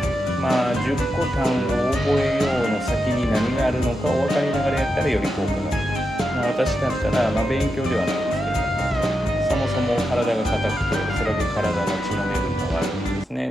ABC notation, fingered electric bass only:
X:1
M:4/4
L:1/16
Q:1/4=127
K:none
V:1 name="Fingered electric bass" clef=bass
F,,, z F,,2 z2 G,,,3 F,,,2 z2 G,,3 | G,,,4 F,,,2 z2 G,,,3 G,,,4 F,,,- | F,,, z F,,2 z2 G,,,3 F,,,2 z2 G,,3 | G,,,4 F,,,2 z2 G,,,3 G,,,4 F,,,- |
F,,, z F,,2 z2 G,,,3 F,,, C,,2 B,,,2 _A,,,2 | G,,,4 F,,,2 z2 G,,,3 G,,,4 F,,,- | F,,, z F,,2 z2 G,,,3 F,,,2 z2 G,,3 |]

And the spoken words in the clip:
まあ、10個単語を覚えようの先に何があるのかを分かりながらやったらより効果がある と。私だったら、まあ、勉強ではないですけれどもそもそも体が硬くておそらく体の血の巡りが悪いわけですね。